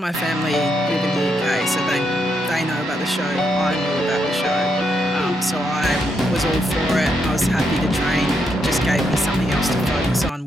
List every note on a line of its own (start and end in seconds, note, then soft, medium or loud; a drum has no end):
0.14 0.86 B1 medium
0.14 0.86 F#2 medium
0.14 0.89 B2 loud
0.14 5.79 D3 medium
0.14 5.80 F#3 medium
0.14 5.79 B3 medium
0.14 5.80 F#4 medium
0.14 5.80 B4 medium
0.54 0.86 D5 medium
0.54 0.86 F#5 medium
0.87 1.56 B1 medium
0.87 1.57 F#2 medium
0.87 1.59 B2 medium
0.87 1.13 B4 medium
0.87 1.15 D5 medium
1.16 1.40 A4 medium
1.16 1.41 C#5 medium
1.39 1.57 B1 medium
1.39 1.57 F#2 medium
1.39 1.59 B2 medium
1.39 1.58 G4 medium
1.39 1.61 B4 medium
1.57 2.30 B1 medium
1.57 2.28 F#2 medium
1.57 2.32 B2 medium
1.57 1.92 F#4 medium
1.61 1.93 C#5 medium
1.93 2.43 F#4 medium
1.93 2.43 B4 medium
2.30 2.99 B1 medium
2.30 2.99 F#2 medium
2.30 3.01 B2 medium
2.81 2.99 B1 medium
2.81 2.99 F#2 medium
2.81 3.01 B2 medium
2.99 3.70 B1 medium
2.99 3.70 F#2 loud
2.99 3.73 B2 loud
3.36 3.69 D5 medium
3.36 3.73 F#5 medium
3.71 4.43 B1 medium
3.71 4.41 F#2 medium
3.71 4.44 B2 medium
3.71 3.96 B4 medium
3.71 3.96 D5 medium
3.98 4.24 A4 medium
3.98 4.24 C#5 medium
4.23 4.42 B1 medium
4.23 4.41 F#2 medium
4.23 4.43 B2 medium
4.23 4.42 B4 medium
4.23 4.41 D5 medium
4.43 5.10 B1 medium
4.43 5.11 F#2 medium
4.43 5.12 B2 loud
4.43 4.77 D5 medium
4.43 4.80 F#5 loud
4.78 5.29 F#4 medium
4.78 5.27 B4 medium
5.11 5.81 B1 medium
5.11 5.82 F#2 medium
5.11 5.83 B2 medium
5.66 5.83 B1 medium
5.66 5.83 F#2 medium
5.66 5.82 B2 medium
5.84 6.00 B0 medium
5.84 6.01 B1 medium
5.84 6.01 F#2 loud
5.84 6.01 B2 loud
5.84 kick medium
5.84 crash loud
5.84 crash medium
6.01 6.17 B0 medium
6.01 6.16 B1 medium
6.01 6.16 F#2 medium
6.01 kick medium
6.19 6.35 B0 medium
6.19 6.33 B1 medium
6.19 6.34 F#2 medium
6.19 snare loud
6.19 crash medium
6.36 6.53 G1 medium
6.36 6.53 G2 medium
6.36 6.54 D3 medium
6.36 6.54 G3 loud
6.36 kick loud
6.53 6.70 B0 medium
6.53 6.67 B1 medium
6.53 6.68 F#2 medium
6.53 kick medium
6.53 crash medium
6.70 6.88 F#1 medium
6.70 6.87 F#2 medium
6.70 6.87 C#3 loud
6.70 6.88 F#3 medium
6.70 kick loud
6.87 7.05 B0 medium
6.87 7.02 B1 medium
6.87 7.02 F#2 medium
6.87 snare loud
6.87 crash medium
7.06 7.23 E1 medium
7.06 7.23 E2 medium
7.06 7.23 B2 medium
7.06 7.23 E3 loud
7.06 kick loud
7.23 7.40 B0 medium
7.23 7.38 B1 medium
7.23 7.38 F#2 medium
7.23 kick medium
7.23 crash medium
7.41 7.58 B0 medium
7.41 7.56 B1 medium
7.41 7.56 F#2 medium
7.41 kick medium
7.58 7.75 F1 loud
7.58 7.75 F2 medium
7.58 7.76 C3 medium
7.58 7.76 F3 loud
7.58 snare loud
7.58 crash medium
7.76 7.93 B0 medium
7.76 7.91 B1 medium
7.76 7.90 F#2 medium
7.76 kick medium
7.94 8.26 F#1 loud
7.94 8.28 F#2 medium
7.94 8.29 C#3 loud
7.94 8.29 F#3 loud
7.94 kick loud
7.94 crash medium
8.28 8.46 F1 medium
8.28 8.46 F2 loud
8.28 8.46 C3 loud
8.28 8.46 F3 loud
8.28 snare loud
8.28 crash medium
8.46 8.63 B0 medium
8.46 8.61 B1 medium
8.46 8.61 F#2 medium
8.46 kick medium
8.62 8.80 B0 medium
8.62 8.79 B1 loud
8.62 8.80 F#2 loud
8.62 8.80 B2 loud
8.62 kick loud
8.62 crash medium
8.81 8.98 B0 medium
8.81 8.95 B1 medium
8.81 8.96 F#2 medium
8.81 kick medium
8.98 9.15 B0 medium
8.98 9.13 B1 medium
8.98 9.13 F#2 medium
8.98 snare loud
8.98 crash medium
9.15 9.33 G1 loud
9.15 9.33 G2 medium
9.15 9.33 D3 medium
9.15 9.33 G3 loud
9.15 kick loud
9.34 9.51 B0 medium
9.34 9.48 B1 medium
9.34 9.48 F#2 medium
9.34 kick medium
9.34 crash medium
9.52 9.68 F#1 loud
9.52 9.69 F#2 medium
9.52 9.69 C#3 medium
9.52 9.69 F#3 loud
9.52 kick loud
9.66 9.86 B0 medium
9.66 9.83 B1 medium
9.66 9.82 F#2 medium
9.66 snare loud
9.66 crash medium
9.71 9.84 F#2 medium
9.86 10.03 E1 medium
9.86 10.04 E2 medium
9.86 10.04 B2 medium
9.86 10.04 E3 loud
9.86 kick loud
10.04 10.20 B0 medium
10.04 10.19 B1 medium
10.04 10.18 F#2 medium
10.04 kick medium
10.04 crash medium
10.21 10.29 B0 medium
10.21 10.29 B1 medium
10.21 10.29 F#2 medium
10.21 kick medium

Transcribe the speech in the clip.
my family live in the uk so they they know about the show. I knew about the show. Um, so i was all for it i was happy to train just gave me something else to focus on